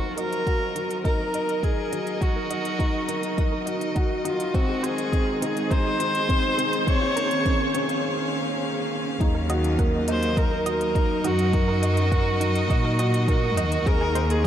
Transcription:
Already playing: string quartet F#3 A#4 C5, viola F#4
0.03 synth arpeggio sound A#4
0.17 felt piano F#4, viola A#4, synth arpeggio sound D#5, closed hi-hat
0.23 string quartet D#5
0.29 string quartet D#4, closed hi-hat
0.47 felt piano F#4, synth arpeggio sound F#5, kick, closed hi-hat
0.75 synth arpeggio sound D#4, felt piano F#4, closed hi-hat
0.91 closed hi-hat
1.04 felt piano D#4, viola A#4, synth arpeggio sound D#5, kick, closed hi-hat
1.20 synth arpeggio sound A#4
1.34 felt piano A#4, synth arpeggio sound D#5, closed hi-hat
1.49 closed hi-hat
1.63 felt piano D#4, synth arpeggio sound D#4, viola G#4, kick, closed hi-hat
1.92 synth arpeggio sound D#4, felt piano F#4, closed hi-hat
2.07 closed hi-hat
2.21 synth arpeggio sound D#4, felt piano F#4, viola F#4, kick, closed hi-hat
2.36 synth arpeggio sound A#4
2.50 felt piano F#4, synth arpeggio sound D#5, closed hi-hat
2.65 closed hi-hat
2.79 felt piano D#4, synth arpeggio sound F#5, kick, closed hi-hat
3.09 synth arpeggio sound D#4, felt piano A#4, closed hi-hat
3.23 closed hi-hat
3.38 felt piano D#4, synth arpeggio sound D#5, kick, closed hi-hat
3.52 synth arpeggio sound A#4
3.66 felt piano F#4, synth arpeggio sound D#5, closed hi-hat
3.81 closed hi-hat
3.95 synth arpeggio sound D#4, felt piano F#4, kick, closed hi-hat
4.25 synth arpeggio sound D#4, viola F4, felt piano F#4, closed hi-hat
4.40 closed hi-hat
4.54 string quartet D#3, synth arpeggio sound C4, felt piano C4, viola F#4, kick, closed hi-hat
4.63 string quartet G#3
4.69 synth arpeggio sound G#4
4.83 felt piano G#4, viola G#4, synth arpeggio sound C5, closed hi-hat
4.98 closed hi-hat
5.12 felt piano C4, synth arpeggio sound D#5, kick, closed hi-hat
5.41 synth arpeggio sound C4, felt piano D#4, viola G#4, closed hi-hat
5.53 string quartet G#4, closed hi-hat
5.70 felt piano D#4, synth arpeggio sound C5, viola C5, kick, closed hi-hat
5.85 synth arpeggio sound G#4
6.00 felt piano D#4, synth arpeggio sound C5, closed hi-hat
6.15 closed hi-hat
6.29 synth arpeggio sound C4, felt piano C4, kick, closed hi-hat
6.58 synth arpeggio sound C4, felt piano G#4, closed hi-hat
6.73 closed hi-hat
6.87 synth arpeggio sound C4, felt piano C4, viola C#5, kick, closed hi-hat
6.97 string quartet A#3
7.01 synth arpeggio sound F4
7.16 felt piano C#4, synth arpeggio sound A#4, string quartet F5, closed hi-hat
7.31 closed hi-hat
7.46 felt piano C#4, synth arpeggio sound C5, kick, closed hi-hat
7.75 synth arpeggio sound C4, felt piano C#4, closed hi-hat
7.79 string quartet C#4
7.89 closed hi-hat
9.20 cello section D#2, string quartet F#3, synth arpeggio sound D#4, felt piano D#4, kick, closed hi-hat
9.35 synth arpeggio sound A#4
9.49 felt piano F#4, string quartet A#4, synth arpeggio sound D#5, closed hi-hat
9.59 string quartet D#5
9.64 string quartet D#4, closed hi-hat
9.79 felt piano A#4, synth arpeggio sound F#5, kick, closed hi-hat
10.08 synth arpeggio sound D#4, viola C5, felt piano D#5, closed hi-hat
10.23 closed hi-hat
10.37 felt piano A#4, viola A#4, synth arpeggio sound D#5, kick, closed hi-hat
10.51 synth arpeggio sound A#4
10.66 felt piano F#4, viola A#4, synth arpeggio sound D#5, closed hi-hat
10.81 closed hi-hat
10.95 synth arpeggio sound D#4, felt piano D#4, kick, closed hi-hat
11.24 cello section F#2, synth arpeggio sound D#4, felt piano F#4, viola F#4, closed hi-hat
11.39 closed hi-hat
11.53 synth arpeggio sound D#4, felt piano A#4, kick, closed hi-hat
11.68 synth arpeggio sound A#4
11.82 synth arpeggio sound D#5, felt piano D#5, closed hi-hat
11.97 closed hi-hat
12.11 felt piano A#4, synth arpeggio sound F#5, kick, closed hi-hat
12.41 synth arpeggio sound D#4, felt piano F#4, closed hi-hat
12.55 closed hi-hat
12.70 cello section A#2, felt piano D#4, synth arpeggio sound D#5, kick, closed hi-hat
12.85 synth arpeggio sound A#4
12.99 felt piano F#4, synth arpeggio sound D#5, closed hi-hat
13.14 closed hi-hat
13.28 synth arpeggio sound D#4, viola F#4, felt piano A#4, kick, closed hi-hat
13.57 cello section D#2, synth arpeggio sound D#4, felt piano D#5, closed hi-hat
13.72 closed hi-hat
13.86 cello section D#2, string quartet D#3, synth arpeggio sound C4, felt piano G#4, viola A#4, kick, closed hi-hat
14.01 synth arpeggio sound G#4
14.15 felt piano D#4, synth arpeggio sound C5, closed hi-hat
14.30 viola G#4, closed hi-hat

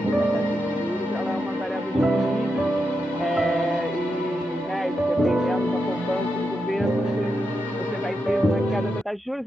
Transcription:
Already playing: upright piano A#2 G#3 C4 D4 A#4 C5 D5, string section G#3 C4 D4 A#4
0.04 upright piano G#3 A#3 C4 G#4
0.13 upright piano D5
1.93 upright piano C3 G3 D4, string section E3 B4
1.98 upright piano E4 B4
2.03 upright piano E5
2.58 upright piano D5
3.37 upright piano E5
4.98 upright piano D5
5.17 upright piano B2 A3, string section F3 B3 A4
5.21 upright piano D4 F4 B4
5.28 upright piano B4
6.80 upright piano A#2 G#3 D4, string section C3 G#3 G4 A#4
6.84 upright piano G4 C5
8.26 upright piano D5
8.43 upright piano A2 A3 C4, string section A3 B4
8.47 upright piano G4 B4
8.54 upright piano B4

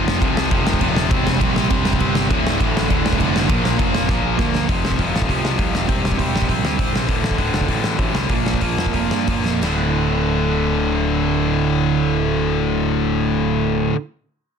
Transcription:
Already playing: distorted electric guitar F2 C3 F3
0.07 picked electric bass F1, snare
0.21 picked electric bass C2, distorted electric guitar F2 C3 F3, kick, crash
0.37 snare
0.50 picked electric bass F1, distorted electric guitar F2 C3 F3, kick, crash
0.66 picked electric bass F1, snare
0.73 kick
0.81 picked electric bass D#1, distorted electric guitar F2 C3 F3, kick, crash
0.96 snare
1.10 picked electric bass E1, distorted electric guitar C3 G3 C4, kick, crash
1.26 picked electric bass E1, snare
1.40 picked electric bass A#1, distorted electric guitar C3 G3 C4, kick, crash
1.56 snare
1.69 picked electric bass E1, distorted electric guitar C3 G3 C4, kick, crash
1.84 picked electric bass E1, snare
1.93 kick
2.00 picked electric bass G1, distorted electric guitar C3 G3 C4, kick, crash
2.15 snare
2.30 picked electric bass D1, distorted electric guitar D2 A2 D3, kick, crash
2.44 picked electric bass D1, snare
2.59 picked electric bass A1, distorted electric guitar D2 A2 D3, kick, crash
2.77 snare
2.88 picked electric bass D1, distorted electric guitar D2 A2 D3, kick, crash
3.04 picked electric bass D1, snare
3.12 kick
3.17 picked electric bass F1, distorted electric guitar D2 A2 D3, kick, crash
3.36 snare
3.49 picked electric bass A#1, distorted electric guitar A#2 F3 A#3, kick, crash
3.62 picked electric bass A#1, snare
3.78 picked electric bass F1, distorted electric guitar A#2 F3 A#3, kick, crash
3.95 snare
4.09 picked electric bass A#1, distorted electric guitar A#2 F3 A#3, kick, snare
4.22 picked electric bass A#1
4.38 picked electric bass D2, distorted electric guitar A#2 F3 A#3, kick, snare
4.55 snare
4.68 picked electric bass F1, distorted electric guitar F2 C3 F3, kick, open hi-hat
4.83 picked electric bass C2, snare
4.91 kick
4.98 picked electric bass F1, distorted electric guitar F2 C3 F3, kick, open hi-hat
5.12 picked electric bass A1, snare
5.22 kick
5.28 picked electric bass C2, distorted electric guitar F2 C3 F3, kick, open hi-hat
5.43 picked electric bass C2, snare
5.57 picked electric bass C2, distorted electric guitar F2 C3 F3, kick, open hi-hat
5.74 picked electric bass D#1, snare
5.88 picked electric bass E1, distorted electric guitar C3 G3 C4, kick, open hi-hat
6.03 picked electric bass E1, snare
6.12 kick
6.18 picked electric bass E1, distorted electric guitar C3 G3 C4, kick, open hi-hat
6.33 picked electric bass A#1, snare
6.42 kick
6.48 picked electric bass A#1, distorted electric guitar C3 G3 C4, kick, open hi-hat
6.62 picked electric bass D2, snare
6.78 picked electric bass D1, distorted electric guitar C3 G3 C4, kick, open hi-hat
6.92 picked electric bass A#1
6.96 snare
7.08 picked electric bass D1, distorted electric guitar D2 A2 D3, kick, open hi-hat
7.21 picked electric bass A1, snare
7.31 kick
7.38 picked electric bass D1, distorted electric guitar D2 A2 D3, kick, open hi-hat
7.52 picked electric bass F1, snare
7.61 kick
7.68 picked electric bass A1, distorted electric guitar D2 A2 D3, kick, open hi-hat
7.81 picked electric bass A1, snare
7.98 picked electric bass A1, distorted electric guitar D2 A2 D3, kick, open hi-hat
8.13 picked electric bass C2, snare
8.29 picked electric bass A#1, distorted electric guitar A#2 F3 A#3, kick, open hi-hat
8.44 picked electric bass A#1, snare
8.54 kick
8.61 picked electric bass A#1, distorted electric guitar A#2 F3 A#3, kick, open hi-hat
8.77 picked electric bass F2, snare
8.86 kick
8.93 picked electric bass F1, distorted electric guitar A#2 F3 A#3, kick, open hi-hat
9.10 picked electric bass G2, snare
9.27 picked electric bass G1, distorted electric guitar A#2 F3 A#3, kick, open hi-hat
9.45 picked electric bass F2, snare
9.61 picked electric bass D1, distorted electric guitar D2 A2, snare, crash
9.66 distorted electric guitar D3

